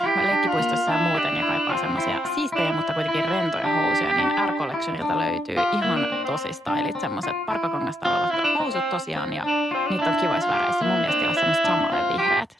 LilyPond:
<<
  \new Staff \with { instrumentName = "Tenor saxophone" } { \time 9/8 \key g \dorian \tempo 4. = 72 g'8. f'8. e'8 d'4 c'4 r8 | d'16 e'4.~ e'16 g'2 r8 | r4 f'8 e'16 d'8 c'8 r4. r16 | r4 f'8 e'16 d'8 c'8 r8. d'8 c'16 d'16 |
e'8. f'8. e'8 d'16 d'16 e'4 f'8 g'8 | }
  \new Staff \with { instrumentName = "Clean electric guitar" } { \time 9/8 \key g \dorian e'8 d'8 bes8 d'8 g'8 e'8 f'8 e'8 f'8 | e'4 e'4 d'4 d'4 e'8 | d'4 g'8 bes8 c'4 d'8 c'8 f'8 | e'4 c'8 e'8 c'4 c'8 d'8 f'8 |
d'4 g'8 bes8 c'4 d'8 c'8 f'8 | }
>>